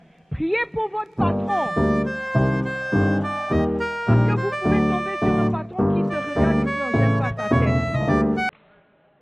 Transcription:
1.18 double bass G1, grand piano G1 G2 D3 G3 A#3 G4
1.48 bandoneon D5
1.76 grand piano D2 D3 G3 A#3 G4, double bass D2
2.06 bandoneon C5
2.34 double bass C2, grand piano C2 C3 D#3 G3 C4 G4
2.65 bandoneon C5
2.92 grand piano G1 G2 D#3 G3 C4 G4, double bass G1
3.23 bandoneon D5
3.50 double bass D#2, grand piano D#2 D#3 G3 A#3 G4, bandoneon D#5
3.80 bandoneon A#4
4.07 double bass A#1, grand piano A#1 A#2 D#3 G3 A#3 G4
4.37 bandoneon C5
4.52 bandoneon D5
4.64 double bass D2, grand piano D2 D3 F#3 A3 F#4
5.22 double bass A1, grand piano A1 A2 D3 F#3 A3 F#4
5.78 grand piano G1 G2 D3 G3 A#3 G4, double bass G1
6.10 bandoneon D5
6.36 double bass D2, grand piano D2 D3 G3 A#3 G4
6.66 bandoneon C#5
6.93 double bass A1, grand piano A1 A2 C#3 E3 A3 E4
7.23 bandoneon C#5
7.38 bandoneon D#5
7.51 double bass E1, grand piano E1 E2 C#3 E3 A3 E4, bandoneon C#5
7.66 bandoneon E5
7.80 double bass C2
7.87 grand piano B1
7.94 grand piano C2, bandoneon D#5
8.01 grand piano C#2
8.07 grand piano D2 D3 G3 A#3 G4, double bass D2, bandoneon D5
8.37 bandoneon F#5

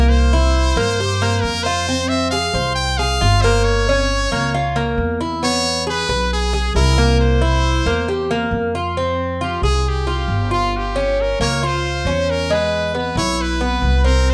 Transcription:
Already playing: upright bass C2, cuban tres A#3, trumpet A#4
0.09 trumpet C5
0.33 cuban tres E4
0.76 upright bass G2, cuban tres A#3
1.00 cuban tres G4
1.22 cuban tres A#3
1.42 upright bass F2, trumpet A#4
1.63 cuban tres F4, trumpet C5
1.88 cuban tres C4
2.08 trumpet E5
2.31 cuban tres G#4, trumpet F5
2.54 upright bass C2, cuban tres C5
2.75 trumpet G5
2.97 cuban tres G#4, trumpet F5
3.21 upright bass G1, cuban tres F4
3.41 cuban tres A#3, trumpet C5
3.64 trumpet C#5
3.89 cuban tres C#4
4.32 upright bass C#2, cuban tres A#3
4.54 cuban tres F4
4.76 cuban tres A#3
4.98 upright bass E2
5.21 cuban tres E4
5.43 cuban tres B3, trumpet C#5
5.87 cuban tres G#4, trumpet B4
6.09 upright bass B1, cuban tres B4
6.33 trumpet G#4
6.53 cuban tres G#4
6.75 upright bass C2, cuban tres E4, trumpet A#4
6.98 cuban tres A#3
7.21 trumpet C5
7.42 cuban tres E4
7.86 upright bass E2, cuban tres A#3
8.08 cuban tres G4
8.31 cuban tres A#3
8.51 upright bass F2
8.75 cuban tres F4
8.97 cuban tres C4
9.41 cuban tres F4, trumpet G4
9.62 upright bass C2, cuban tres G#4, trumpet G#4
9.89 trumpet G4
10.07 cuban tres F4
10.28 upright bass G1
10.51 cuban tres F4, trumpet F4
10.77 trumpet G4
10.96 cuban tres C#4
11.21 trumpet A#4
11.40 upright bass C#2, cuban tres A#3, trumpet C#5
11.63 cuban tres F4, trumpet C5
12.05 upright bass E2, cuban tres C#4
12.30 trumpet A#4
12.50 cuban tres G#3, trumpet B4
12.95 cuban tres B3, trumpet B4
13.15 upright bass B1, cuban tres E4, trumpet C#5
13.42 trumpet B4
13.61 cuban tres B3
13.82 upright bass C2
14.04 cuban tres C4, trumpet A#4
14.30 trumpet C5

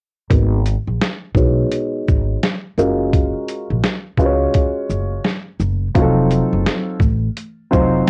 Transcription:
0.30 upright bass G#1, upright piano G#3 B3 D#4 F#4 A#4, kick, closed hi-hat
0.66 closed hi-hat, shaker
0.87 upright bass A#1
1.02 snare, closed hi-hat
1.35 upright bass B1, upright piano G#3 B3 D#4 F#4 C#5, kick, shaker
1.72 closed hi-hat
2.08 upright bass G#1, kick, shaker
2.43 snare, closed hi-hat
2.77 upright bass F#1, upright piano G#3 C#4 F4 F#4 A#4, shaker
3.13 kick, closed hi-hat
3.48 closed hi-hat, shaker
3.70 upright bass A#1
3.83 snare, closed hi-hat
4.17 upright bass C#2, upright piano G#3 C#4 F4 F#4 B4, kick, shaker
4.25 upright piano C#5
4.54 kick, closed hi-hat
4.90 upright bass F#1, shaker
5.25 snare, closed hi-hat
5.60 upright bass F#1, shaker
5.95 upright bass F1, upright piano F#3 C4 D#4 F4 F#4, kick, closed hi-hat
6.02 upright piano A4
6.31 closed hi-hat, shaker
6.53 upright bass F#1
6.66 snare, closed hi-hat
7.00 upright bass A1, kick, shaker
7.37 closed hi-hat
7.71 upright bass F1, upright piano F#3 C4 D#4 F4 C5, kick, shaker

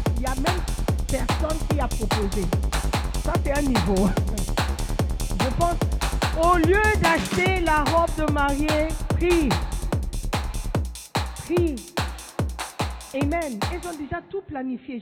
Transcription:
0.06 kick, closed hi-hat
0.16 analog synth bass D#1, closed hi-hat
0.27 analog synth bass D#1, open hi-hat, ride
0.37 analog synth bass D#1, closed hi-hat
0.47 kick, clap, closed hi-hat
0.57 analog synth bass F1, closed hi-hat
0.68 analog synth bass F1, open hi-hat, ride
0.78 analog synth bass F1, closed hi-hat
0.88 kick, closed hi-hat
0.99 analog synth bass D#1, closed hi-hat
1.09 analog synth bass D#1, open hi-hat, ride
1.19 analog synth bass D#1, closed hi-hat
1.29 kick, clap, closed hi-hat
1.40 analog synth bass C#2, closed hi-hat
1.50 analog synth bass D#1, open hi-hat, ride
1.60 analog synth bass D#1, closed hi-hat
1.71 kick, closed hi-hat
1.81 analog synth bass D#1, closed hi-hat
1.91 analog synth bass D#1, open hi-hat, ride
2.01 analog synth bass D#1, closed hi-hat
2.12 kick, clap, closed hi-hat
2.22 analog synth bass D#1, closed hi-hat
2.32 analog synth bass D#1, open hi-hat, ride
2.42 analog synth bass D#1, closed hi-hat
2.53 kick, closed hi-hat
2.63 analog synth bass G#1, closed hi-hat
2.73 analog synth bass G#1, clap, open hi-hat, ride
2.84 analog synth bass G#1, closed hi-hat
2.94 kick, clap, closed hi-hat
3.04 analog synth bass F#1, closed hi-hat
3.14 analog synth bass F#1, open hi-hat, ride
3.25 analog synth bass F#1, closed hi-hat
3.35 kick, closed hi-hat
3.45 analog synth bass D#1, closed hi-hat
3.55 analog synth bass D#1, open hi-hat, ride
3.66 analog synth bass D#1, closed hi-hat
3.76 kick, clap, closed hi-hat
3.86 analog synth bass D#1, closed hi-hat
3.97 analog synth bass D#1, open hi-hat, ride
4.07 analog synth bass D#1, closed hi-hat
4.17 kick, closed hi-hat
4.27 analog synth bass D#1, closed hi-hat
4.38 analog synth bass D#1, open hi-hat, ride
4.48 analog synth bass D#1, closed hi-hat
4.58 kick, clap, closed hi-hat
4.68 analog synth bass C#2, closed hi-hat
4.79 analog synth bass D#1, open hi-hat, ride
4.89 analog synth bass D#1, closed hi-hat
4.99 kick, closed hi-hat
5.10 analog synth bass D#1, closed hi-hat
5.20 analog synth bass D#1, open hi-hat, ride
5.30 analog synth bass D#1, closed hi-hat
5.40 kick, clap, closed hi-hat
5.51 analog synth bass D#1, closed hi-hat
5.61 analog synth bass D#1, open hi-hat, ride
5.71 analog synth bass D#1, closed hi-hat
5.81 kick, closed hi-hat
5.92 analog synth bass G#1, closed hi-hat
6.02 analog synth bass G#1, clap, open hi-hat, ride
6.12 analog synth bass G#1, closed hi-hat
6.23 kick, clap, closed hi-hat
6.33 analog synth bass F#1, closed hi-hat
6.43 analog synth bass F#1, open hi-hat, ride
6.53 analog synth bass F#1, closed hi-hat
6.64 kick, closed hi-hat
6.74 analog synth bass F1, closed hi-hat
6.84 analog synth bass D#2, open hi-hat, ride
6.94 analog synth bass D#2, closed hi-hat
7.05 snare, clap, closed hi-hat
7.15 snare, closed hi-hat
7.25 open hi-hat, ride
7.32 snare, closed hi-hat
7.46 kick, closed hi-hat
7.56 analog synth bass D#1, closed hi-hat
7.66 analog synth bass D#1, open hi-hat
7.77 analog synth bass D#1, closed hi-hat
7.87 kick, clap, closed hi-hat
7.97 analog synth bass C#2, closed hi-hat
8.08 analog synth bass D#1, open hi-hat
8.18 analog synth bass D#1, closed hi-hat
8.28 kick, closed hi-hat
8.38 analog synth bass D#1, closed hi-hat
8.49 analog synth bass D#1, open hi-hat
8.59 analog synth bass D#1, closed hi-hat
8.69 kick, clap, closed hi-hat
8.79 analog synth bass D#1, closed hi-hat
8.90 analog synth bass D#1, open hi-hat
9.00 analog synth bass D#1, closed hi-hat
9.10 kick, closed hi-hat
9.21 analog synth bass G#1, closed hi-hat
9.31 analog synth bass G#1, clap, open hi-hat
9.41 analog synth bass G#1, closed hi-hat
9.51 kick, clap, closed hi-hat
9.62 analog synth bass F#1, closed hi-hat
9.72 analog synth bass F#1, open hi-hat
9.82 analog synth bass F#1, closed hi-hat
9.92 kick, closed hi-hat
10.03 analog synth bass D#1, closed hi-hat
10.13 analog synth bass D#1, open hi-hat
10.23 analog synth bass D#1, closed hi-hat
10.34 kick, clap, closed hi-hat
10.44 analog synth bass D#1, closed hi-hat
10.54 analog synth bass D#1, open hi-hat
10.64 analog synth bass D#1, closed hi-hat
10.75 kick, closed hi-hat
10.85 closed hi-hat
10.95 open hi-hat
11.05 closed hi-hat
11.16 kick, clap, closed hi-hat
11.26 closed hi-hat
11.36 open hi-hat
11.47 closed hi-hat
11.57 kick, closed hi-hat
11.67 closed hi-hat
11.77 open hi-hat
11.88 closed hi-hat
11.98 kick, clap, closed hi-hat
12.08 closed hi-hat
12.19 open hi-hat
12.29 closed hi-hat
12.39 kick, closed hi-hat
12.49 closed hi-hat
12.60 clap, open hi-hat
12.70 closed hi-hat
12.80 kick, clap, closed hi-hat
12.90 closed hi-hat
13.01 open hi-hat
13.11 closed hi-hat
13.21 kick, closed hi-hat
13.31 closed hi-hat
13.42 open hi-hat
13.52 closed hi-hat
13.62 kick, clap, closed hi-hat
13.73 closed hi-hat
13.83 open hi-hat
13.93 closed hi-hat

